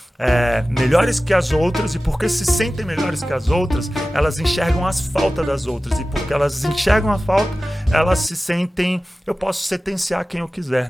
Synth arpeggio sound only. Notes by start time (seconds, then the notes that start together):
0.28 F4
0.77 D#4
1.01 D4
1.50 D#4
1.74 D#4
2.24 F4
2.48 F4
2.97 D4
3.22 C4
3.70 D4
3.96 D4
4.44 F4
4.69 F4
5.18 D#4
5.43 D4
5.91 D#4
6.16 D#4
6.64 F4
6.89 F4
7.38 D#4
7.62 D4
8.11 D#4